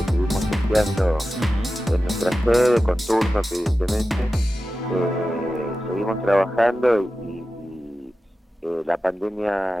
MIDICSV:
0, 0, Header, 1, 4, 480
1, 0, Start_track
1, 0, Key_signature, 0, "minor"
1, 0, Tempo, 447761
1, 1044, Time_signature, 4, 2, 24, 8
1, 9738, End_track
2, 0, Start_track
2, 0, Title_t, "Analog synth pad"
2, 0, Program_c, 0, 89
2, 84, Note_on_c, 0, 50, 94
2, 84, Note_on_c, 0, 60, 91
2, 84, Note_on_c, 0, 67, 93
2, 85, Note_on_c, 0, 55, 92
2, 168, Note_off_c, 0, 50, 0
2, 168, Note_off_c, 0, 55, 0
2, 168, Note_off_c, 0, 60, 0
2, 168, Note_off_c, 0, 67, 0
2, 205, Note_on_c, 0, 55, 91
2, 206, Note_on_c, 0, 50, 90
2, 206, Note_on_c, 0, 60, 91
2, 206, Note_on_c, 0, 67, 94
2, 373, Note_off_c, 0, 50, 0
2, 373, Note_off_c, 0, 55, 0
2, 373, Note_off_c, 0, 60, 0
2, 373, Note_off_c, 0, 67, 0
2, 445, Note_on_c, 0, 55, 90
2, 445, Note_on_c, 0, 60, 90
2, 445, Note_on_c, 0, 67, 89
2, 446, Note_on_c, 0, 50, 88
2, 612, Note_off_c, 0, 67, 0
2, 613, Note_off_c, 0, 50, 0
2, 613, Note_off_c, 0, 55, 0
2, 613, Note_off_c, 0, 60, 0
2, 684, Note_on_c, 0, 60, 94
2, 685, Note_on_c, 0, 50, 95
2, 685, Note_on_c, 0, 55, 95
2, 685, Note_on_c, 0, 67, 90
2, 852, Note_off_c, 0, 60, 0
2, 853, Note_off_c, 0, 50, 0
2, 853, Note_off_c, 0, 55, 0
2, 853, Note_off_c, 0, 67, 0
2, 923, Note_on_c, 0, 50, 89
2, 923, Note_on_c, 0, 55, 91
2, 923, Note_on_c, 0, 60, 93
2, 923, Note_on_c, 0, 67, 90
2, 1007, Note_off_c, 0, 55, 0
2, 1008, Note_off_c, 0, 50, 0
2, 1008, Note_off_c, 0, 60, 0
2, 1008, Note_off_c, 0, 67, 0
2, 1043, Note_on_c, 0, 57, 91
2, 1043, Note_on_c, 0, 59, 91
2, 1043, Note_on_c, 0, 64, 93
2, 1044, Note_on_c, 0, 48, 91
2, 1211, Note_off_c, 0, 57, 0
2, 1211, Note_off_c, 0, 64, 0
2, 1212, Note_off_c, 0, 48, 0
2, 1212, Note_off_c, 0, 59, 0
2, 1282, Note_on_c, 0, 48, 91
2, 1282, Note_on_c, 0, 59, 90
2, 1282, Note_on_c, 0, 64, 91
2, 1283, Note_on_c, 0, 57, 94
2, 1451, Note_off_c, 0, 48, 0
2, 1451, Note_off_c, 0, 57, 0
2, 1451, Note_off_c, 0, 59, 0
2, 1451, Note_off_c, 0, 64, 0
2, 1522, Note_on_c, 0, 57, 93
2, 1522, Note_on_c, 0, 59, 91
2, 1523, Note_on_c, 0, 48, 95
2, 1523, Note_on_c, 0, 64, 94
2, 1691, Note_off_c, 0, 48, 0
2, 1691, Note_off_c, 0, 57, 0
2, 1691, Note_off_c, 0, 59, 0
2, 1691, Note_off_c, 0, 64, 0
2, 1762, Note_on_c, 0, 57, 90
2, 1762, Note_on_c, 0, 64, 91
2, 1763, Note_on_c, 0, 48, 92
2, 1763, Note_on_c, 0, 59, 88
2, 1931, Note_off_c, 0, 48, 0
2, 1931, Note_off_c, 0, 57, 0
2, 1931, Note_off_c, 0, 59, 0
2, 1931, Note_off_c, 0, 64, 0
2, 2002, Note_on_c, 0, 59, 92
2, 2002, Note_on_c, 0, 64, 91
2, 2003, Note_on_c, 0, 48, 92
2, 2003, Note_on_c, 0, 57, 95
2, 2087, Note_off_c, 0, 48, 0
2, 2087, Note_off_c, 0, 57, 0
2, 2087, Note_off_c, 0, 59, 0
2, 2087, Note_off_c, 0, 64, 0
2, 2123, Note_on_c, 0, 48, 92
2, 2123, Note_on_c, 0, 57, 93
2, 2123, Note_on_c, 0, 59, 92
2, 2123, Note_on_c, 0, 64, 92
2, 2291, Note_off_c, 0, 48, 0
2, 2291, Note_off_c, 0, 57, 0
2, 2291, Note_off_c, 0, 64, 0
2, 2292, Note_off_c, 0, 59, 0
2, 2364, Note_on_c, 0, 48, 89
2, 2364, Note_on_c, 0, 57, 91
2, 2364, Note_on_c, 0, 59, 90
2, 2364, Note_on_c, 0, 64, 88
2, 2532, Note_off_c, 0, 48, 0
2, 2532, Note_off_c, 0, 57, 0
2, 2532, Note_off_c, 0, 59, 0
2, 2532, Note_off_c, 0, 64, 0
2, 2603, Note_on_c, 0, 57, 92
2, 2603, Note_on_c, 0, 64, 89
2, 2604, Note_on_c, 0, 48, 93
2, 2604, Note_on_c, 0, 59, 91
2, 2772, Note_off_c, 0, 48, 0
2, 2772, Note_off_c, 0, 57, 0
2, 2772, Note_off_c, 0, 59, 0
2, 2772, Note_off_c, 0, 64, 0
2, 2842, Note_on_c, 0, 57, 90
2, 2843, Note_on_c, 0, 48, 89
2, 2843, Note_on_c, 0, 59, 91
2, 2843, Note_on_c, 0, 64, 92
2, 2927, Note_off_c, 0, 48, 0
2, 2927, Note_off_c, 0, 57, 0
2, 2927, Note_off_c, 0, 59, 0
2, 2927, Note_off_c, 0, 64, 0
2, 4643, Note_on_c, 0, 48, 81
2, 4643, Note_on_c, 0, 59, 72
2, 4644, Note_on_c, 0, 57, 73
2, 4644, Note_on_c, 0, 64, 87
2, 8072, Note_off_c, 0, 48, 0
2, 8072, Note_off_c, 0, 57, 0
2, 8072, Note_off_c, 0, 59, 0
2, 8073, Note_off_c, 0, 64, 0
2, 9738, End_track
3, 0, Start_track
3, 0, Title_t, "FM bass"
3, 0, Program_c, 1, 39
3, 323, Note_on_c, 1, 31, 96
3, 396, Note_off_c, 1, 31, 0
3, 443, Note_on_c, 1, 31, 83
3, 516, Note_off_c, 1, 31, 0
3, 804, Note_on_c, 1, 31, 104
3, 876, Note_off_c, 1, 31, 0
3, 923, Note_on_c, 1, 43, 90
3, 996, Note_off_c, 1, 43, 0
3, 9738, End_track
4, 0, Start_track
4, 0, Title_t, "Drums"
4, 84, Note_on_c, 9, 36, 115
4, 85, Note_on_c, 9, 42, 68
4, 85, Note_on_c, 9, 54, 35
4, 191, Note_off_c, 9, 36, 0
4, 192, Note_off_c, 9, 42, 0
4, 192, Note_off_c, 9, 54, 0
4, 324, Note_on_c, 9, 46, 104
4, 324, Note_on_c, 9, 54, 82
4, 324, Note_on_c, 9, 63, 83
4, 432, Note_off_c, 9, 46, 0
4, 432, Note_off_c, 9, 54, 0
4, 432, Note_off_c, 9, 63, 0
4, 444, Note_on_c, 9, 42, 64
4, 444, Note_on_c, 9, 54, 43
4, 444, Note_on_c, 9, 63, 66
4, 551, Note_off_c, 9, 42, 0
4, 551, Note_off_c, 9, 54, 0
4, 551, Note_off_c, 9, 63, 0
4, 564, Note_on_c, 9, 36, 117
4, 565, Note_on_c, 9, 38, 106
4, 565, Note_on_c, 9, 42, 65
4, 565, Note_on_c, 9, 54, 33
4, 671, Note_off_c, 9, 36, 0
4, 672, Note_off_c, 9, 38, 0
4, 672, Note_off_c, 9, 42, 0
4, 672, Note_off_c, 9, 54, 0
4, 684, Note_on_c, 9, 63, 69
4, 791, Note_off_c, 9, 63, 0
4, 804, Note_on_c, 9, 46, 105
4, 804, Note_on_c, 9, 54, 77
4, 911, Note_off_c, 9, 46, 0
4, 911, Note_off_c, 9, 54, 0
4, 924, Note_on_c, 9, 42, 65
4, 924, Note_on_c, 9, 54, 44
4, 1031, Note_off_c, 9, 42, 0
4, 1031, Note_off_c, 9, 54, 0
4, 1044, Note_on_c, 9, 36, 116
4, 1044, Note_on_c, 9, 42, 68
4, 1044, Note_on_c, 9, 54, 34
4, 1151, Note_off_c, 9, 36, 0
4, 1152, Note_off_c, 9, 42, 0
4, 1152, Note_off_c, 9, 54, 0
4, 1284, Note_on_c, 9, 46, 98
4, 1284, Note_on_c, 9, 54, 78
4, 1391, Note_off_c, 9, 46, 0
4, 1391, Note_off_c, 9, 54, 0
4, 1404, Note_on_c, 9, 42, 69
4, 1404, Note_on_c, 9, 54, 45
4, 1511, Note_off_c, 9, 42, 0
4, 1511, Note_off_c, 9, 54, 0
4, 1524, Note_on_c, 9, 36, 116
4, 1524, Note_on_c, 9, 38, 115
4, 1524, Note_on_c, 9, 42, 69
4, 1524, Note_on_c, 9, 54, 34
4, 1631, Note_off_c, 9, 36, 0
4, 1631, Note_off_c, 9, 38, 0
4, 1631, Note_off_c, 9, 42, 0
4, 1631, Note_off_c, 9, 54, 0
4, 1764, Note_on_c, 9, 46, 101
4, 1764, Note_on_c, 9, 54, 78
4, 1871, Note_off_c, 9, 46, 0
4, 1871, Note_off_c, 9, 54, 0
4, 1884, Note_on_c, 9, 42, 72
4, 1884, Note_on_c, 9, 54, 47
4, 1992, Note_off_c, 9, 42, 0
4, 1992, Note_off_c, 9, 54, 0
4, 2004, Note_on_c, 9, 36, 115
4, 2004, Note_on_c, 9, 42, 71
4, 2004, Note_on_c, 9, 54, 34
4, 2111, Note_off_c, 9, 36, 0
4, 2111, Note_off_c, 9, 42, 0
4, 2111, Note_off_c, 9, 54, 0
4, 2244, Note_on_c, 9, 46, 106
4, 2244, Note_on_c, 9, 54, 82
4, 2244, Note_on_c, 9, 63, 83
4, 2352, Note_off_c, 9, 46, 0
4, 2352, Note_off_c, 9, 54, 0
4, 2352, Note_off_c, 9, 63, 0
4, 2364, Note_on_c, 9, 42, 67
4, 2364, Note_on_c, 9, 54, 46
4, 2471, Note_off_c, 9, 42, 0
4, 2471, Note_off_c, 9, 54, 0
4, 2484, Note_on_c, 9, 36, 111
4, 2485, Note_on_c, 9, 38, 114
4, 2485, Note_on_c, 9, 42, 68
4, 2591, Note_off_c, 9, 36, 0
4, 2592, Note_off_c, 9, 38, 0
4, 2592, Note_off_c, 9, 42, 0
4, 2604, Note_on_c, 9, 63, 70
4, 2712, Note_off_c, 9, 63, 0
4, 2724, Note_on_c, 9, 46, 102
4, 2724, Note_on_c, 9, 54, 81
4, 2831, Note_off_c, 9, 46, 0
4, 2831, Note_off_c, 9, 54, 0
4, 2844, Note_on_c, 9, 42, 71
4, 2844, Note_on_c, 9, 54, 47
4, 2951, Note_off_c, 9, 42, 0
4, 2951, Note_off_c, 9, 54, 0
4, 2964, Note_on_c, 9, 36, 112
4, 2965, Note_on_c, 9, 42, 71
4, 2965, Note_on_c, 9, 54, 31
4, 2965, Note_on_c, 9, 63, 58
4, 3071, Note_off_c, 9, 36, 0
4, 3072, Note_off_c, 9, 42, 0
4, 3072, Note_off_c, 9, 54, 0
4, 3072, Note_off_c, 9, 63, 0
4, 3205, Note_on_c, 9, 46, 102
4, 3205, Note_on_c, 9, 54, 79
4, 3312, Note_off_c, 9, 46, 0
4, 3312, Note_off_c, 9, 54, 0
4, 3325, Note_on_c, 9, 42, 72
4, 3325, Note_on_c, 9, 54, 45
4, 3432, Note_off_c, 9, 42, 0
4, 3432, Note_off_c, 9, 54, 0
4, 3443, Note_on_c, 9, 36, 123
4, 3444, Note_on_c, 9, 38, 125
4, 3444, Note_on_c, 9, 42, 73
4, 3444, Note_on_c, 9, 54, 33
4, 3551, Note_off_c, 9, 36, 0
4, 3551, Note_off_c, 9, 38, 0
4, 3551, Note_off_c, 9, 42, 0
4, 3551, Note_off_c, 9, 54, 0
4, 3684, Note_on_c, 9, 46, 101
4, 3684, Note_on_c, 9, 54, 75
4, 3791, Note_off_c, 9, 46, 0
4, 3791, Note_off_c, 9, 54, 0
4, 3804, Note_on_c, 9, 42, 70
4, 3804, Note_on_c, 9, 54, 44
4, 3911, Note_off_c, 9, 42, 0
4, 3911, Note_off_c, 9, 54, 0
4, 3923, Note_on_c, 9, 36, 112
4, 3924, Note_on_c, 9, 42, 71
4, 3924, Note_on_c, 9, 54, 34
4, 4031, Note_off_c, 9, 36, 0
4, 4031, Note_off_c, 9, 42, 0
4, 4031, Note_off_c, 9, 54, 0
4, 4164, Note_on_c, 9, 36, 65
4, 4164, Note_on_c, 9, 46, 108
4, 4164, Note_on_c, 9, 54, 84
4, 4164, Note_on_c, 9, 63, 78
4, 4271, Note_off_c, 9, 36, 0
4, 4271, Note_off_c, 9, 46, 0
4, 4271, Note_off_c, 9, 54, 0
4, 4271, Note_off_c, 9, 63, 0
4, 4284, Note_on_c, 9, 42, 71
4, 4284, Note_on_c, 9, 54, 44
4, 4284, Note_on_c, 9, 63, 63
4, 4391, Note_off_c, 9, 42, 0
4, 4391, Note_off_c, 9, 54, 0
4, 4391, Note_off_c, 9, 63, 0
4, 4404, Note_on_c, 9, 36, 120
4, 4405, Note_on_c, 9, 38, 118
4, 4405, Note_on_c, 9, 42, 65
4, 4511, Note_off_c, 9, 36, 0
4, 4512, Note_off_c, 9, 38, 0
4, 4512, Note_off_c, 9, 42, 0
4, 4524, Note_on_c, 9, 63, 64
4, 4631, Note_off_c, 9, 63, 0
4, 4644, Note_on_c, 9, 36, 116
4, 4644, Note_on_c, 9, 49, 89
4, 4751, Note_off_c, 9, 36, 0
4, 4751, Note_off_c, 9, 49, 0
4, 9738, End_track
0, 0, End_of_file